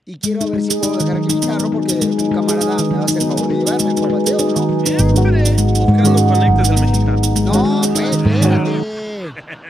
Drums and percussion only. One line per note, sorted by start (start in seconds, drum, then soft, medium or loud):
0.23 shaker soft
0.41 shaker soft
0.70 shaker medium
0.83 shaker soft
1.00 shaker soft
1.30 shaker medium
1.42 shaker soft
1.59 shaker soft
1.89 shaker medium
2.02 shaker medium
2.19 shaker soft
2.49 shaker medium
2.61 shaker medium
2.78 shaker soft
3.08 shaker medium
3.20 shaker medium
3.38 shaker soft
3.67 shaker medium
3.79 shaker medium
3.97 shaker soft
4.26 shaker medium
4.39 shaker medium
4.56 shaker soft
4.86 shaker medium
4.99 shaker medium
5.16 shaker soft
5.45 shaker medium
5.58 shaker medium
5.75 shaker soft
6.05 shaker medium
6.17 shaker medium
6.35 shaker soft
6.65 shaker medium
6.77 shaker medium
6.94 shaker soft
7.23 shaker medium
7.36 shaker medium
7.53 shaker soft
7.83 shaker medium
7.96 shaker medium
8.12 shaker soft
8.42 shaker medium